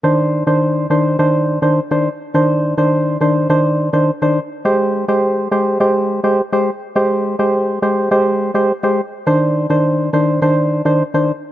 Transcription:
X:1
M:4/4
L:1/16
Q:1/4=104
K:Cm
V:1 name="Synth stab"
[E,Dc]3 [E,Dc]3 [E,Dc]2 [E,Dc]3 [E,Dc] z [E,Dc] z2 | [E,Dc]3 [E,Dc]3 [E,Dc]2 [E,Dc]3 [E,Dc] z [E,Dc] z2 | [A,Gc]3 [A,Gc]3 [A,Gc]2 [A,Gc]3 [A,Gc] z [A,Gc] z2 | [A,Gc]3 [A,Gc]3 [A,Gc]2 [A,Gc]3 [A,Gc] z [A,Gc] z2 |
[E,Dc]3 [E,Dc]3 [E,Dc]2 [E,Dc]3 [E,Dc] z [E,Dc] z2 |]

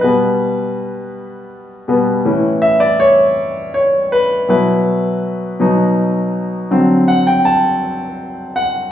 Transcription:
X:1
M:6/8
L:1/16
Q:3/8=54
K:Bphr
V:1 name="Grand piano"
B8 z4 | z2 e d ^c4 c2 B2 | B8 z4 | z2 f g a6 f2 |]
V:2 name="Grand piano" clef=bass
[B,,G,B,]8- [B,,G,B,]2 [B,,G,B,]2 | [A,,E,^C]12 | [B,,F,E]2 z4 [B,,F,^D]6 | [D,F,C]2 z8 z2 |]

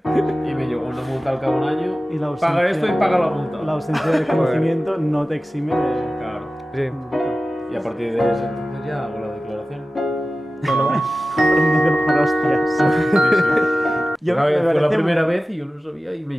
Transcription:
X:1
M:4/4
L:1/16
Q:"Swing 16ths" 1/4=85
K:D#m
V:1 name="Glockenspiel"
z16 | z16 | z16 | z12 c'4 |
a'4 f'4 f'2 e'6 |]
V:2 name="Upright piano"
[DFAf]6- [DFAf] z [DFAf]6- [DFAf] z | [CFAf]6- [CFAf] z [CFAe]6- [CFAe] z | [DFBf]6- [DFBf] z [DFBde]6 [CEGe]2- | [CEGe]4- [CEGe] z3 [CEGe]6- [CEGe] z |
[DFAf]2 [DFAf]2 [DFAf]2 [DFAf]2 [DFAf]2 [DFAf]2 [DFAf]2 [DFAe]2 |]
V:3 name="Upright piano" clef=bass
[D,,D,]16 | [C,,C,]16 | [D,,D,]12- [D,,D,]2 [C,,C,]2- | [C,,C,]12- [C,,C,]2 z2 |
[D,,D,]16 |]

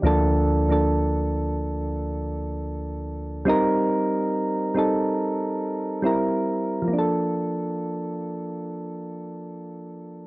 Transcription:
X:1
M:4/4
L:1/16
Q:"Swing 16ths" 1/4=70
K:Bb
V:1 name="Synth keys"
[D,,F,B,DA]3 [D,,F,B,DA]6- [D,,F,B,DA] z6 | [G,CEB]4- [G,CEB] z [G,CEA]6 [G,C=EB]3 z | [F,B,DA]16 |]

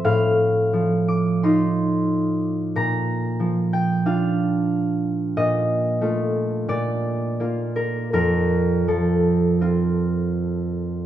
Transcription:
X:1
M:4/4
L:1/8
Q:1/4=89
K:Fmix
V:1 name="Harp"
[c=ef]3 d' c'4 | b3 g f4 | e4 d3 B | B2 A6 |]
V:2 name="Harp"
[A,,F,CA]2 F,2 [EF]4 | B,,2 F,2 [DF]4 | B,,2 [A,F]2 B,,2 [B,F]2 | F,,2 F,2 [CF]4 |]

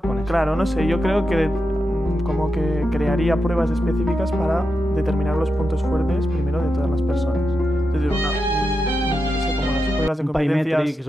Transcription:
X:1
M:4/4
L:1/8
Q:1/4=119
K:Ab
V:1 name="Violin section"
z8 | z8 | z8 | z8 |
e a2 g f2 e2 |]
V:2 name="Felt piano" clef=bass
G, z C G, E G, G z | F, A F, B, F, z B, F, | E G, G z G, B G, C | F, z C F, D F, F z |
G, A G, C G, z C G, |]
V:3 name="Analog synth bass" clef=bass
A,,,8 | B,,,8 | C,,8 | D,,8 |
A,,,8 |]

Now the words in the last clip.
con esto. Claro, no sé, yo creo que mm, como que crearía pruebas específicas para determinar los puntos fuertes primero de todas las personas. Es decir, una, un- un- yo qué sé, como las pruebas de competencias...